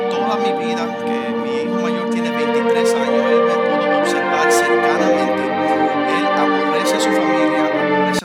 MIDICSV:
0, 0, Header, 1, 6, 480
1, 0, Start_track
1, 0, Key_signature, -2, "minor"
1, 0, Tempo, 1020408
1, 998, Tempo, 969305
1, 999, Time_signature, 3, 2, 24, 8
1, 1478, Tempo, 931677
1, 4105, End_track
2, 0, Start_track
2, 0, Title_t, "Violin section"
2, 0, Program_c, 0, 48
2, 37, Note_on_c, 0, 79, 46
2, 525, Note_off_c, 0, 79, 0
2, 1003, Note_on_c, 0, 82, 55
2, 1460, Note_off_c, 0, 82, 0
2, 1474, Note_on_c, 0, 79, 62
2, 2427, Note_off_c, 0, 79, 0
2, 2450, Note_on_c, 0, 79, 67
2, 3385, Note_off_c, 0, 79, 0
2, 3401, Note_on_c, 0, 84, 50
2, 3876, Note_off_c, 0, 84, 0
2, 3884, Note_on_c, 0, 81, 57
2, 4105, Note_off_c, 0, 81, 0
2, 4105, End_track
3, 0, Start_track
3, 0, Title_t, "Violin section"
3, 0, Program_c, 1, 48
3, 0, Note_on_c, 1, 70, 36
3, 0, Note_on_c, 1, 74, 37
3, 274, Note_off_c, 1, 74, 0
3, 276, Note_off_c, 1, 70, 0
3, 281, Note_on_c, 1, 70, 35
3, 282, Note_on_c, 1, 74, 30
3, 752, Note_off_c, 1, 70, 0
3, 753, Note_off_c, 1, 74, 0
3, 762, Note_on_c, 1, 74, 43
3, 764, Note_on_c, 1, 70, 40
3, 990, Note_off_c, 1, 70, 0
3, 992, Note_off_c, 1, 74, 0
3, 996, Note_on_c, 1, 70, 62
3, 997, Note_on_c, 1, 74, 67
3, 1222, Note_off_c, 1, 74, 0
3, 1241, Note_on_c, 1, 72, 61
3, 1953, Note_off_c, 1, 70, 0
3, 1959, Note_on_c, 1, 70, 64
3, 1968, Note_off_c, 1, 72, 0
3, 2200, Note_off_c, 1, 70, 0
3, 2206, Note_on_c, 1, 74, 67
3, 2441, Note_on_c, 1, 72, 64
3, 2443, Note_on_c, 1, 67, 59
3, 2447, Note_off_c, 1, 74, 0
3, 2680, Note_off_c, 1, 72, 0
3, 2688, Note_on_c, 1, 72, 59
3, 2923, Note_off_c, 1, 72, 0
3, 2927, Note_on_c, 1, 74, 67
3, 3381, Note_off_c, 1, 67, 0
3, 3398, Note_on_c, 1, 67, 58
3, 3400, Note_on_c, 1, 72, 67
3, 3402, Note_off_c, 1, 74, 0
3, 3628, Note_off_c, 1, 72, 0
3, 3634, Note_on_c, 1, 72, 59
3, 3865, Note_off_c, 1, 67, 0
3, 3870, Note_off_c, 1, 72, 0
3, 3876, Note_on_c, 1, 69, 61
3, 3877, Note_on_c, 1, 74, 62
3, 4105, Note_off_c, 1, 69, 0
3, 4105, Note_off_c, 1, 74, 0
3, 4105, End_track
4, 0, Start_track
4, 0, Title_t, "Viola section"
4, 0, Program_c, 2, 48
4, 0, Note_on_c, 2, 58, 32
4, 0, Note_on_c, 2, 62, 39
4, 275, Note_off_c, 2, 58, 0
4, 276, Note_off_c, 2, 62, 0
4, 290, Note_on_c, 2, 58, 34
4, 293, Note_on_c, 2, 62, 34
4, 757, Note_off_c, 2, 58, 0
4, 758, Note_off_c, 2, 62, 0
4, 765, Note_on_c, 2, 58, 43
4, 767, Note_on_c, 2, 62, 42
4, 994, Note_off_c, 2, 58, 0
4, 995, Note_off_c, 2, 62, 0
4, 997, Note_on_c, 2, 70, 75
4, 1457, Note_off_c, 2, 70, 0
4, 1479, Note_on_c, 2, 74, 69
4, 1964, Note_on_c, 2, 72, 70
4, 1967, Note_off_c, 2, 74, 0
4, 2207, Note_off_c, 2, 72, 0
4, 2209, Note_on_c, 2, 70, 62
4, 2447, Note_on_c, 2, 67, 66
4, 2449, Note_off_c, 2, 70, 0
4, 2682, Note_off_c, 2, 67, 0
4, 2694, Note_on_c, 2, 69, 56
4, 2929, Note_on_c, 2, 72, 59
4, 2931, Note_off_c, 2, 69, 0
4, 3166, Note_on_c, 2, 70, 62
4, 3167, Note_off_c, 2, 72, 0
4, 3397, Note_on_c, 2, 69, 62
4, 3403, Note_off_c, 2, 70, 0
4, 3631, Note_off_c, 2, 69, 0
4, 3633, Note_on_c, 2, 67, 62
4, 3869, Note_off_c, 2, 67, 0
4, 3869, Note_on_c, 2, 69, 80
4, 4105, Note_off_c, 2, 69, 0
4, 4105, End_track
5, 0, Start_track
5, 0, Title_t, "Cello section"
5, 0, Program_c, 3, 48
5, 37, Note_on_c, 3, 48, 49
5, 267, Note_off_c, 3, 48, 0
5, 287, Note_on_c, 3, 46, 41
5, 527, Note_off_c, 3, 46, 0
5, 527, Note_on_c, 3, 45, 51
5, 760, Note_off_c, 3, 45, 0
5, 764, Note_on_c, 3, 43, 41
5, 998, Note_off_c, 3, 43, 0
5, 1000, Note_on_c, 3, 58, 84
5, 1703, Note_off_c, 3, 58, 0
5, 1724, Note_on_c, 3, 62, 78
5, 1962, Note_off_c, 3, 62, 0
5, 1967, Note_on_c, 3, 65, 98
5, 2448, Note_off_c, 3, 65, 0
5, 2448, Note_on_c, 3, 63, 78
5, 2926, Note_on_c, 3, 62, 76
5, 2928, Note_off_c, 3, 63, 0
5, 3402, Note_off_c, 3, 62, 0
5, 3402, Note_on_c, 3, 63, 91
5, 3867, Note_off_c, 3, 63, 0
5, 3877, Note_on_c, 3, 62, 91
5, 4105, Note_off_c, 3, 62, 0
5, 4105, End_track
6, 0, Start_track
6, 0, Title_t, "Double bass section"
6, 0, Program_c, 4, 48
6, 40, Note_on_c, 4, 31, 44
6, 470, Note_off_c, 4, 31, 0
6, 526, Note_on_c, 4, 31, 43
6, 944, Note_off_c, 4, 31, 0
6, 996, Note_on_c, 4, 31, 64
6, 3855, Note_off_c, 4, 31, 0
6, 3875, Note_on_c, 4, 30, 63
6, 4105, Note_off_c, 4, 30, 0
6, 4105, End_track
0, 0, End_of_file